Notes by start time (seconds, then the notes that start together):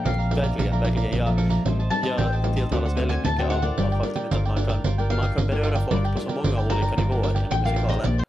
Already playing: F3 A3 D4
0.03 A#1 F2 A4 D5 F5 A#5, pandeiro
0.18 D5 F5 A#5, pandeiro
0.31 F3 A3 D4, pandeiro
0.42 D5 F5 A#5, pandeiro
0.57 A#1 A#2 A4 D5 F5 A#5, pandeiro
0.72 F3 A3 D4 D5 F5 A#5, pandeiro
0.84 F3 A3 D4, pandeiro
0.96 D5 F5 A#5, pandeiro
1.12 A#1 F2, muted cavaquinho stroke, pandeiro
1.25 F3 A3 D4 D5 F5 A#5, pandeiro
1.37 A4 D5 F5 A#5, pandeiro
1.49 D5 F5 A#5, pandeiro
1.65 A1 A2 G3 C4 D#4 G4 C5 D#5 A5, pandeiro
1.79 C5 D#5 A5, pandeiro
1.90 G3 C4 D#4 A5, muted cavaquinho stroke, pandeiro
2.03 C5 D#5 A5, pandeiro
2.18 A1 A2 G4 C5 D#5 G5 A5, pandeiro
2.32 C5 D#5 A5, pandeiro
2.44 G3 C4 D#4, pandeiro
2.56 C5 D#5 A5, pandeiro
2.71 D2 D3 A3 C4 D4 F#4 C5 D5 F#5, pandeiro
2.85 C5 D5 F#5, pandeiro
2.96 A3 C4 F#4, pandeiro
3.09 C5 D5 F#5 G#5, pandeiro
3.24 D2 A2 A5, muted cavaquinho stroke, pandeiro
3.38 A3 C4 F#4 C5 D5 F#5 G5, pandeiro
3.50 D4 C5 D5 F#5, pandeiro
3.62 D4 F4 A#4 C5 D5 F#5, pandeiro
3.78 G1 G3 F4 A#4 D5 G5, pandeiro
3.92 A#4 D5 G5, pandeiro
4.03 D4 F4 A#4, muted cavaquinho stroke, pandeiro
4.16 A#4 D5 G5, pandeiro
4.31 G1 D3 F4 A#4 D5 G5, pandeiro
4.45 A#4 D5 G5, pandeiro
4.56 D4 F4 A#4, pandeiro
4.69 A#4 D5 G5, pandeiro
4.84 G1 G3 F4 A#4 D5 G5, pandeiro
4.98 D4 F4 A#4 D5 G5, pandeiro
5.10 D4 F4 A#4 F5, pandeiro
5.22 A#4 D5 G5, pandeiro
5.37 G1 D3, muted cavaquinho stroke, pandeiro
5.51 D4 F4 A#4 D5 G5, pandeiro
5.62 F4 A#4 D5 G5, pandeiro
5.75 A#4 D5 G5, pandeiro
5.91 G1 G3 D4 F4 A#4 D5 G5, pandeiro
6.05 A#4 D5 G5, pandeiro
6.16 D4 F4 A#4, muted cavaquinho stroke, pandeiro
6.28 A#4 D5 G5, pandeiro
6.43 G1 D3 F4 A#4 D5 G5, pandeiro
6.57 A#4 D5 G5, pandeiro
6.70 D4 F4 A#4 A#5, pandeiro
6.81 A#4 D5 G5, pandeiro
6.96 G1 G3 F4 A#4 D5 G5, pandeiro
7.11 D4 F4 A#4 D5 G5, pandeiro
7.23 D4 F4 A#4, pandeiro
7.35 A#4 D5 G5, pandeiro
7.50 A1 D3 G5, muted cavaquinho stroke, pandeiro
7.64 D4 F4 A#4 D5 F5 G5, pandeiro
7.76 F4 A#4 D5 G5, pandeiro
7.88 D4 G4 A#4 C5 D5 D#5 G5, pandeiro
8.04 A#1 A#3 D5, pandeiro
8.18 C5, pandeiro